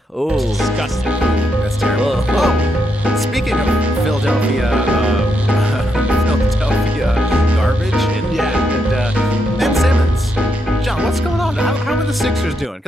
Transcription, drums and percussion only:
0.30 cowbell medium
0.30 high conga soft
0.30 long guiro medium
0.60 high conga medium
0.60 short guiro medium
0.75 short guiro medium
0.90 cowbell medium
0.90 high conga soft
0.90 long guiro medium
1.21 high conga medium
1.21 low timbale medium
1.21 short guiro medium
1.37 short guiro medium
1.52 cowbell loud
1.52 high conga soft
1.52 long guiro medium
1.82 high conga medium
1.82 short guiro medium
1.98 short guiro medium
2.13 cowbell medium
2.13 high conga soft
2.13 long guiro medium
2.29 high conga medium
2.44 high conga medium
2.44 low conga medium
2.44 low timbale medium
2.44 short guiro medium
2.58 low conga medium
2.58 short guiro medium
2.73 cowbell loud
2.73 high conga soft
2.73 long guiro medium
3.05 high conga medium
3.05 short guiro medium
3.20 short guiro medium
3.36 cowbell medium
3.36 high conga soft
3.36 long guiro medium
3.50 high conga medium
3.65 high conga medium
3.65 low timbale medium
3.65 short guiro medium
3.81 short guiro medium
3.96 cowbell loud
3.96 high conga soft
3.96 high timbale medium
3.96 long guiro medium
4.26 high conga medium
4.26 high timbale medium
4.26 short guiro medium
4.42 low timbale loud
4.42 short guiro medium
4.57 cowbell medium
4.57 high conga soft
4.57 low timbale medium
4.57 long guiro medium
4.73 low timbale medium
4.88 high conga medium
4.88 low conga medium
4.88 low timbale loud
4.88 short guiro medium
5.03 high conga medium
5.03 low timbale medium
5.03 short guiro medium
5.17 cowbell loud
5.17 high conga soft
5.17 long guiro medium
5.48 high conga medium
5.48 short guiro medium
5.64 short guiro medium
5.79 cowbell medium
5.79 high conga soft
5.79 long guiro medium
5.94 high conga medium
6.10 high conga medium
6.10 low timbale medium
6.10 short guiro medium
6.25 high conga medium
6.25 short guiro medium
6.40 cowbell loud
6.40 high conga soft
6.40 long guiro medium
6.70 high conga medium
6.70 short guiro medium
6.86 short guiro medium
7.01 cowbell medium
7.01 high conga soft
7.01 long guiro medium
7.32 high conga medium
7.32 low conga medium
7.32 short guiro medium
7.47 low conga medium
7.47 short guiro medium
7.62 cowbell loud
7.62 high conga soft
7.62 long guiro medium
7.93 high conga loud
7.93 short guiro medium
8.08 short guiro medium
8.23 cowbell medium
8.23 high conga soft
8.23 long guiro medium
8.54 high conga medium
8.54 low timbale medium
8.54 short guiro medium
8.69 high conga medium
8.69 short guiro medium
8.84 cowbell loud
8.84 high conga soft
8.84 long guiro medium
9.15 high conga medium
9.15 short guiro medium
9.30 high conga medium
9.30 short guiro medium
9.46 cowbell medium
9.46 long guiro medium
9.51 high conga medium
9.62 high timbale medium
9.71 low conga medium
9.76 short guiro medium
9.81 low conga medium
9.91 low timbale loud
9.91 short guiro medium
10.02 low conga medium
10.07 high conga soft
10.07 long guiro medium
10.37 high conga medium
10.37 short guiro medium
10.52 short guiro medium
10.67 high conga soft
10.67 long guiro medium
10.98 high conga medium
10.98 short guiro medium
11.14 high conga medium
11.14 short guiro medium
11.29 high conga soft
11.29 long guiro medium
11.60 high conga medium
11.60 short guiro medium
11.75 short guiro medium
11.91 high conga soft
11.91 long guiro medium
12.20 high conga medium
12.20 short guiro medium
12.36 short guiro medium
12.51 high conga soft
12.51 long guiro medium

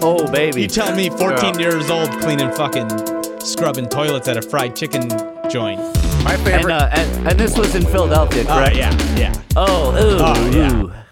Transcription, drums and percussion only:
0.02 closed hi-hat medium
0.02 cabasa medium
0.18 closed hi-hat medium
0.27 closed hi-hat soft
0.35 closed hi-hat medium
0.35 cabasa medium
0.52 closed hi-hat medium
0.69 closed hi-hat medium
0.69 cabasa medium
0.78 cabasa soft
0.86 closed hi-hat medium
0.95 closed hi-hat soft
1.03 closed hi-hat medium
1.03 cabasa medium
1.20 closed hi-hat medium
1.37 closed hi-hat medium
1.37 cabasa medium
1.54 closed hi-hat medium
1.63 closed hi-hat soft
1.71 closed hi-hat medium
1.71 cabasa medium
1.88 closed hi-hat medium
2.05 closed hi-hat medium
2.05 cabasa medium
2.13 cabasa soft
2.22 closed hi-hat medium
2.30 closed hi-hat soft
2.39 closed hi-hat medium
2.39 cabasa medium
2.56 closed hi-hat medium
2.73 closed hi-hat medium
2.73 cabasa medium
2.90 closed hi-hat medium
2.98 closed hi-hat soft
3.07 closed hi-hat medium
3.07 cabasa medium
3.24 closed hi-hat loud
3.40 closed hi-hat medium
3.40 cabasa medium
3.49 cabasa soft
3.57 closed hi-hat medium
3.66 closed hi-hat soft
3.74 closed hi-hat medium
3.74 cabasa medium
3.91 closed hi-hat medium
4.08 closed hi-hat medium
4.08 cabasa medium
4.25 closed hi-hat medium
4.34 closed hi-hat soft
4.42 closed hi-hat medium
4.42 cabasa medium
4.59 closed hi-hat medium
4.76 closed hi-hat medium
4.76 cabasa medium
4.85 cabasa soft
4.93 closed hi-hat medium
5.02 closed hi-hat soft
5.02 cabasa soft
5.10 closed hi-hat medium
5.10 cabasa medium
5.18 closed hi-hat soft
5.95 kick loud
5.95 closed hi-hat loud
5.95 crash loud
6.03 snare soft
6.12 closed hi-hat medium
6.12 cabasa medium
6.20 kick medium
6.20 snare medium
6.29 snare loud
6.29 closed hi-hat loud
6.37 cabasa soft
6.46 kick loud
6.46 snare medium
6.46 open hi-hat medium
6.46 cabasa medium
6.63 closed hi-hat loud
6.79 kick loud
6.79 closed hi-hat medium
6.79 cabasa medium
6.96 snare loud
6.96 closed hi-hat medium
7.13 open hi-hat medium
7.13 cabasa medium
7.30 kick loud
7.30 closed hi-hat loud
7.39 snare soft
7.47 closed hi-hat medium
7.47 cabasa medium
7.56 snare soft
7.64 snare loud
7.64 closed hi-hat medium
7.73 cabasa soft
7.81 kick loud
7.81 open hi-hat medium
7.81 cabasa medium
7.98 closed hi-hat medium
8.15 kick loud
8.15 closed hi-hat medium
8.15 cabasa medium
8.32 snare loud
8.32 closed hi-hat loud
8.49 open hi-hat medium
8.49 cabasa medium
8.66 kick loud
8.66 closed hi-hat loud
8.74 snare soft
8.83 closed hi-hat medium
8.83 cabasa medium
8.91 kick medium
8.91 snare soft
9.00 snare loud
9.00 closed hi-hat medium
9.08 cabasa soft
9.17 kick loud
9.17 snare medium
9.17 open hi-hat medium
9.17 cabasa medium
9.34 closed hi-hat medium
9.51 kick loud
9.51 closed hi-hat medium
9.51 cabasa medium
9.68 snare loud
9.68 closed hi-hat medium
9.85 open hi-hat medium
9.85 cabasa medium
10.02 kick loud
10.02 closed hi-hat medium
10.10 snare soft
10.19 closed hi-hat medium
10.19 cabasa medium
10.27 snare soft
10.35 snare loud
10.35 closed hi-hat medium
10.44 cabasa soft
10.52 kick loud
10.52 open hi-hat medium
10.52 cabasa medium
10.69 closed hi-hat medium

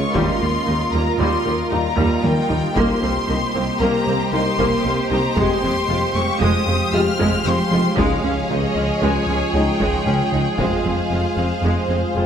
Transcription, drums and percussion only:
0.15 taiko medium
1.98 taiko low-mid medium
2.24 taiko high medium
2.50 taiko low medium
2.76 taiko medium
4.59 taiko medium
5.37 taiko medium
7.19 taiko medium
7.98 taiko medium
9.81 taiko medium
10.59 taiko medium

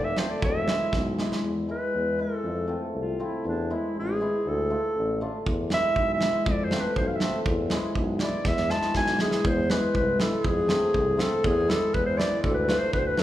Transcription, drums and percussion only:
0.17 snare medium
0.42 kick medium
0.68 snare medium
0.93 kick medium
0.93 snare soft
1.19 snare medium
1.32 snare medium
5.46 kick medium
5.70 snare medium
5.96 kick medium
6.21 snare medium
6.46 kick medium
6.71 snare medium
6.96 kick medium
7.20 snare medium
7.46 kick medium
7.70 snare medium
7.95 kick medium
8.19 snare medium
8.45 kick medium
8.45 snare soft
8.57 snare soft
8.70 snare medium
8.82 snare medium
8.94 kick medium
8.94 snare medium
9.06 snare medium
9.19 snare medium
9.31 snare medium
9.45 kick medium
9.70 snare medium
9.95 kick medium
10.20 snare medium
10.44 kick medium
10.69 snare medium
10.94 kick medium
11.19 snare medium
11.44 kick medium
11.70 snare medium
11.94 kick medium
12.20 snare medium
12.44 kick medium
12.69 snare medium
12.93 kick medium
13.17 snare medium

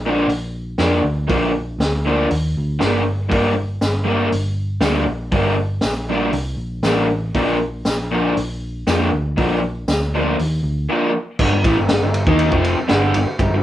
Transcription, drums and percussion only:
0.29 open hi-hat medium
0.78 snare loud
0.78 open hi-hat soft
1.30 kick loud
1.30 open hi-hat medium
1.80 snare loud
1.80 open hi-hat medium
2.31 open hi-hat medium
2.81 snare loud
2.81 open hi-hat medium
3.31 kick loud
3.31 open hi-hat medium
3.81 snare loud
3.81 open hi-hat medium
3.81 tambourine loud
4.32 open hi-hat medium
4.81 snare loud
4.81 open hi-hat soft
4.81 tambourine medium
5.32 kick loud
5.32 open hi-hat medium
5.81 snare loud
5.81 open hi-hat medium
5.81 tambourine medium
6.33 open hi-hat medium
6.83 snare loud
6.83 open hi-hat medium
6.83 tambourine medium
7.34 kick loud
7.34 open hi-hat medium
7.85 snare loud
7.85 open hi-hat medium
7.85 tambourine medium
8.37 open hi-hat medium
8.87 snare loud
8.87 open hi-hat soft
8.87 tambourine loud
9.38 kick loud
9.38 open hi-hat medium
9.88 snare loud
9.88 open hi-hat medium
9.88 tambourine loud
10.39 open hi-hat medium
11.39 kick loud
11.39 crash loud
11.64 kick loud
11.64 ride medium
11.89 snare loud
11.89 ride loud
12.14 ride medium
12.27 kick loud
12.39 ride loud
12.52 kick loud
12.64 ride medium
12.89 snare loud
12.89 ride medium
13.14 ride medium
13.39 kick loud
13.39 ride medium

